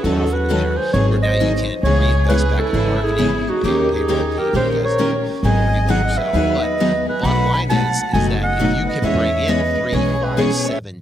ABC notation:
X:1
M:4/4
L:1/8
Q:"Swing" 1/4=133
K:E
V:1 name="Clarinet"
A B2 =c ^c d2 z | c2 B A2 G2 F | =G ^G2 ^A =c ^c2 z | g2 f e2 d2 B |
b b a2 g f2 d | e2 d2 c B c e |]
V:2 name="Violin"
F F2 G G ^B2 z | G2 G E2 E2 D | D D2 =G G ^A2 z | d2 d B2 B2 G |
f g f2 d d2 B | c2 B2 G G G c |]
V:3 name="Steel-string acoustic guitar"
[D,F,CDA] z [D,F,CDA] z [D,F,^B,DG] z [D,F,B,DG] z | [C,G,B,EG] z [C,G,B,EG] z [C,G,B,EG] z [C,G,B,EG] z | [D,^A,C=G^A] z [D,A,CGA] z [D,A,CGA] z [D,A,CGA] z | [D,F,B,DG] z [D,F,B,DG] z [D,F,B,DG] z [D,F,B,DG] z |
[B,,F,A,DFB] z [B,,F,A,DFB] z [B,,F,A,DFB] z [B,,F,A,DFB] z | [E,G,CGc] z [E,G,CGc] z [E,G,CGc] z [E,G,CGc] z |]
V:4 name="Steel-string acoustic guitar"
[D,F,CDA] z [D,F,CDA] z [D,F,^B,DG] z [D,F,B,DG] z | [C,E,B,CG] z [C,E,B,CG] z [C,E,B,CG] z [C,E,B,CG] z | [D,^A,C=G^A] z [D,A,CGA] z [D,A,CGA] z [D,A,CGA] z | [D,F,B,DG] z [D,F,B,DG] z [D,F,B,DG] z [D,F,B,DG] z |
[B,,F,A,DF] z [B,,F,A,DF] z [B,,F,A,DF] z [B,,F,A,DF] z | [E,B,CG] z [E,B,CG] z [E,B,CG] z [E,B,CG] z |]
V:5 name="Upright bass" clef=bass
D,,4 G,,,4 | C,,4 G,,,4 | D,,4 ^A,,,4 | G,,,4 D,,4 |
B,,,4 F,,,4 | E,,4 B,,,4 |]